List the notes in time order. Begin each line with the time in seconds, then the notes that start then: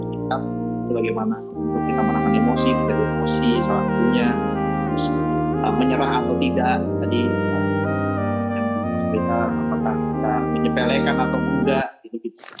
Already playing: A#1 D#4 A#4
0.14 A#3 D4 F4
0.49 D#4
0.85 F4
1.21 G4
1.55 D#2 A#3 D#4 G4 G5
1.90 C4
2.22 C4 F5
2.56 C5 D#5
2.89 A#3 A#4 G5
3.22 A#4
3.55 G3 C5
3.89 A#4
4.21 D#2 G#3 C4 G#4 F5
4.56 G4
4.88 A#3 D4 F4 F5
5.22 D#4
5.54 C4 F4 G#4
5.87 F4
6.19 F2 A#3 D5
6.53 G#3
6.85 G2 G3 D#4 A#4 D#5
7.19 F3
7.51 D#3 D4 G5
7.84 C4 D#5
8.18 A#3 D5
8.50 D5
8.83 F2 A#3 D#5
9.16 C5
9.48 D#2 D#4 A#4 G5
9.81 G#4
10.14 C4 D#4 G4 D#5
10.48 A#3
10.80 G3 A#3 A#4 D#5
11.14 C4
11.47 A#3 G5
11.64 G#4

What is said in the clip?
bersikap bagaimana untuk kita menahan emosi dari emosi salah satunya terus uh, menyerah atau tidak tadi uh, yang di Berita apakah kita menyepelekan atau enggak gitu gitu.